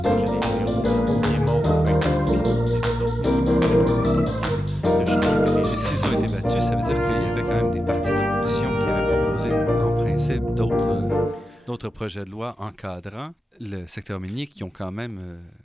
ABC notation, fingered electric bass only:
X:1
M:4/4
L:1/8
Q:"Swing" 1/4=150
K:Bb
V:1 name="Fingered electric bass" clef=bass
G,,,2 A,,,2 B,,, _A,,, D,,2 | E,,2 D,, C,, B,,,2 B,,,2 | C,,2 B,,, B,,, C,, A,,, G,,,2 | F,,,2 G,,,2 A,,, G,,, A,,,2 |
B,,,2 C,, B,,, A,,, B,,, F,,,2 | G,,,2 A,,, G,,, B,,, C,, A,,,2 | B,,,2 D,, C,, B,,, A,,, G,,,2 | z8 |]